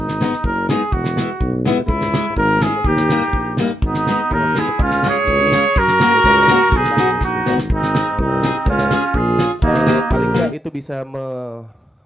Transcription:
Already playing: tuba G#1, trumpet D#4
0.08 snare
0.21 steel-string acoustic guitar G#3 B3 D#4, snare
0.33 snare
0.44 tuba F#1, trumpet A#4, kick
0.69 steel-string acoustic guitar G#3 B3 D#4, trumpet G#4, snare
0.92 tuba E1, trumpet F#4, kick
1.05 snare
1.17 steel-string acoustic guitar G#3 B3 E4, snare
1.40 tuba B1, kick
1.65 steel-string acoustic guitar G#3 B3 E4, snare
1.88 tuba C#2, trumpet E4, kick
2.01 snare
2.14 steel-string acoustic guitar G#3 C#4 E4, snare
2.36 tuba G#1, trumpet A#4, kick
2.61 steel-string acoustic guitar G#3 C#4 E4, trumpet G#4, snare
2.84 tuba D#2, clarinet D#4, trumpet G4, kick
2.97 snare
3.09 steel-string acoustic guitar G3 A#3 D#4, snare
3.22 snare
3.33 tuba A#1, kick
3.57 steel-string acoustic guitar G3 A#3 D#4, snare
3.81 tuba G#1, clarinet B3, trumpet D#4, kick
3.94 snare
4.07 steel-string acoustic guitar G#3 B3 D#4, snare
4.30 tuba D#2, clarinet D#4, trumpet A#4, kick
4.55 steel-string acoustic guitar G#3 B3 D#4, trumpet G#4, snare
4.60 clarinet E4
4.79 tuba C#2, trumpet F4, kick
4.83 clarinet C#4
4.91 snare
5.03 steel-string acoustic guitar G#3 C#4 F4, snare
5.08 clarinet G#4, trumpet C#5
5.27 tuba C#2, kick
5.52 steel-string acoustic guitar G#3 C#4 F4, snare
5.76 tuba F#2, trumpet A#4, kick
5.80 clarinet F#4
5.88 snare
6.00 steel-string acoustic guitar A#3 C#4 F#4, snare
6.24 tuba C#2, kick
6.47 steel-string acoustic guitar A#3 C#4 F#4, snare
6.72 tuba B1, kick
6.76 clarinet D#4, trumpet G#4
6.84 snare
6.96 tuba B1, steel-string acoustic guitar B3 D#4 F#4, snare
7.21 tuba A#1, trumpet F#4, kick, snare
7.25 clarinet D#4
7.46 tuba G#1, steel-string acoustic guitar B3 D#4 F#4, snare
7.58 snare
7.70 tuba G#1, clarinet C4, trumpet D#4, kick
7.83 snare
7.95 steel-string acoustic guitar C4 D#4 G#4, snare
8.18 tuba C2, clarinet C4, trumpet D#4, kick
8.43 steel-string acoustic guitar C4 D#4 G#4, snare
8.66 tuba C#2, clarinet C#4, trumpet F4, kick
8.78 snare
8.91 steel-string acoustic guitar C#4 F4 G#4, snare
9.14 tuba A#1, clarinet F4, trumpet G#4, kick
9.38 steel-string acoustic guitar C#4 F4 G#4, snare
9.62 tuba D#2, clarinet A#3, trumpet D#4, kick
9.74 snare
9.86 steel-string acoustic guitar A#3 D#4 G4, snare
10.11 tuba A#1, clarinet G4, trumpet A#4, kick
10.34 steel-string acoustic guitar A#3 D#4 G4, snare

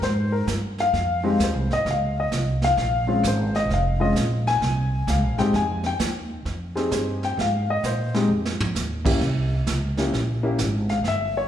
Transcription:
0.01 upright bass G#2, upright piano C5, brush sweep, kick, snare
0.32 upright piano A#4
0.47 upright bass G2, kick, snare, hi-hat pedal
0.78 upright piano F5, snare
0.93 upright bass F2, brush sweep, kick, snare
1.23 upright piano G#3 C4 D#4 G4
1.40 upright bass D#2, upright piano C5, kick, snare, hi-hat pedal
1.54 upright bass C2
1.70 upright bass G#1, upright piano D#5, snare
1.86 upright bass C#2, brush sweep, kick, snare
1.91 upright piano F5
2.20 upright piano D#5
2.32 upright bass C2, kick, snare, hi-hat pedal
2.62 upright piano F5, snare
2.77 upright bass A#1, brush sweep, kick, snare
3.07 upright piano G#3 C4 C#4 F4
3.23 upright bass G#1, kick, snare, hi-hat pedal
3.27 upright piano C5
3.55 upright piano D#5, snare
3.69 upright bass F1, brush sweep, kick, snare
3.74 upright piano F5
4.00 upright piano G#3 C4 C#4 F4 D#5
4.16 upright bass A#1, kick, snare, hi-hat pedal
4.47 upright piano G#5, snare
4.61 upright bass C2, brush sweep, kick, snare
5.07 upright bass C#2, upright piano F5, kick, snare, hi-hat pedal
5.22 upright bass A#1
5.38 upright bass G#1, upright piano G#3 C4 D#4 G4 G5, snare
5.53 upright bass F2, upright piano G#5, brush sweep, kick, snare
5.84 upright piano G5, snare
5.99 upright bass D#2, kick, snare, hi-hat pedal
6.45 upright bass F2, brush sweep, kick, snare
6.75 upright piano C4 D#4 G4 G#4, snare
6.91 upright bass G2, kick, snare, hi-hat pedal
7.23 upright piano G5, snare
7.37 upright bass G#2, upright piano F5, brush sweep, kick, snare
7.70 upright piano D#5
7.83 upright bass A#2, upright piano C5, kick, snare, hi-hat pedal
8.14 upright piano G#3 C4 D#4 G4, snare
8.29 upright bass F2
8.45 snare
8.59 muted upright bass stroke, floor tom
8.75 upright bass D#2, snare, hi-hat pedal
9.05 upright piano A#3 C#4 E4 G4, kick, crash
9.21 upright bass C2, brush sweep, kick, snare
9.67 upright bass C#2, kick, snare, hi-hat pedal
9.97 upright piano A#3 C#4 E4 G4, snare
10.12 upright bass A#1, brush sweep, kick, snare
10.43 upright piano A#3 C#4 E4 G4
10.58 upright bass G#1, kick, snare, hi-hat pedal
10.89 upright piano F5, snare
11.04 upright bass G1, upright piano E5, brush sweep, kick, snare
11.37 upright piano C#5

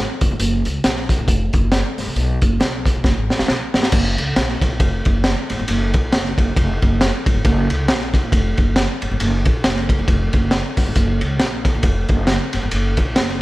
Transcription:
0.21 upright bass F#1, kick, closed hi-hat
0.31 upright bass G1
0.40 upright bass F#1, closed hi-hat
0.65 upright bass C#2, closed hi-hat
0.84 upright bass A#1, snare, closed hi-hat
0.97 snare
1.09 kick, snare, closed hi-hat
1.19 upright bass A#1
1.28 upright bass F1, kick, closed hi-hat
1.53 upright bass F#1, kick, closed hi-hat
1.72 snare, closed hi-hat
1.98 upright bass G#1, snare, open hi-hat
2.07 upright bass C2
2.16 upright bass B1, closed hi-hat
2.42 upright bass F#1, kick, closed hi-hat
2.60 upright bass B1, snare, closed hi-hat
2.86 kick, snare, closed hi-hat
2.95 upright bass B1
3.04 upright bass F#1, kick, snare
3.17 upright bass G#1
3.30 snare
3.39 upright bass A#1, snare
3.48 upright bass B1, snare
3.74 upright bass G1, snare
3.83 snare
3.92 upright bass F#1, kick, crash
4.18 upright bass C#2, ride
4.36 upright bass A#1, snare, ride
4.49 snare
4.61 upright bass A#1, kick, snare, ride
4.80 upright bass F1, kick, ride
5.05 upright bass F#1, kick, ride
5.24 snare, ride
5.50 upright bass G#1, snare, ride
5.59 upright bass G1
5.68 upright bass F#1, ride
5.94 upright bass A#1, kick, ride
6.12 upright bass F#1, snare, ride
6.25 snare
6.38 upright bass F#1, kick, ride
6.56 upright bass F1, kick, ride
6.82 upright bass F#1, kick, ride
7.01 snare, ride
7.26 upright bass G#1, kick, ride
7.34 upright bass G1
7.45 upright bass F#1, kick, ride
7.70 upright bass C#2, ride
7.88 upright bass A#1, snare, ride
8.01 snare
8.14 kick, snare, ride
8.23 upright bass A#1
8.32 upright bass F1, kick, ride
8.57 upright bass F#1, kick, ride
8.76 snare, ride
9.02 upright bass F#1, ride
9.11 upright bass G1
9.20 upright bass F#1, ride
9.45 upright bass A#1, kick, ride
9.64 upright bass F#1, snare, ride
9.76 snare
9.89 kick, ride
9.99 upright bass F#1
10.08 upright bass F1, kick, ride
10.33 upright bass F#1, kick, ride
10.51 snare, ride
10.77 upright bass G#1, kick, snare, open hi-hat, ride
10.87 upright bass G1
10.95 upright bass F#1, kick, hi-hat pedal, ride
11.21 upright bass C#2, ride
11.39 upright bass A#1, snare, ride
11.64 kick, snare, ride
11.75 upright bass A#1
11.83 upright bass F1, kick, ride
12.08 upright bass F#1, kick, ride
12.27 snare, ride
12.53 upright bass F#1, snare, ride
12.63 upright bass G1
12.71 upright bass F#1, ride
12.97 upright bass A#1, kick, ride
13.16 upright bass F#1, snare, ride
13.28 snare

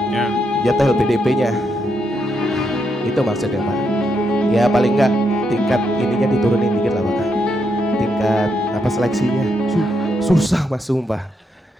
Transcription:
Already playing: violin G#4
0.07 upright piano C#2
0.36 upright piano G#2
0.65 upright piano E4 G#4
0.94 upright piano A3
1.25 upright piano E4 G#4
1.53 upright piano G#2
1.83 upright piano C#2, violin D#4
2.13 upright piano C#3
2.41 upright piano D#4 F#4
2.70 upright piano B3
3.00 upright piano D#4 F#4
3.29 upright piano C#3
3.57 upright piano C#2, violin G#3
3.72 violin C#4
3.86 upright piano G#2, violin E4
4.01 violin C#4
4.14 violin G#3, upright piano E4 G#4
4.29 violin C#4
4.41 upright piano G#3, violin E4
4.56 violin C#4
4.70 violin G#3, upright piano E4 G#4
4.83 violin C#4
4.99 upright piano G#2, violin E4
5.14 violin C#4
5.27 upright piano C#2, violin G#3
5.42 violin B3
5.57 upright piano G#2, violin E4
5.71 violin G#4
5.85 violin E4, upright piano E4 G#4
6.01 violin B3
6.14 violin G#3, upright piano G#3
6.29 violin B3
6.45 violin E4, upright piano E4 G#4
6.59 violin G#4
6.75 upright piano G#2, violin E4
6.88 violin B3
7.03 upright piano C#2, violin C#4
7.19 violin E4
7.32 upright piano G#2, violin G#4
7.46 violin A4
7.62 upright piano E4 G#4, violin G#4
7.78 violin E4
7.92 upright piano A3, violin C#4
8.06 violin E4
8.21 upright piano E4 G#4, violin G#4
8.36 violin A4
8.51 upright piano G#2, violin G#4
8.67 violin E4
8.82 upright piano C#2, violin G#3
8.98 violin C#4
9.12 upright piano G#2, violin D#4
9.29 violin E4
9.42 violin D#4, upright piano E4 G#4
9.59 violin C#4
9.73 violin G#3, upright piano G#3
9.90 violin C#4
10.04 violin D#4, upright piano E4 G#4 B4
10.19 violin E4
10.35 upright piano G#2, violin D#4

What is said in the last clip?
Ya. jatah LPDP-nya itu maksudnya Pak ya paling enggak tingkat ininya diturunin dikit lah Pak tingkat apa seleksinya Su- susah mas sumpah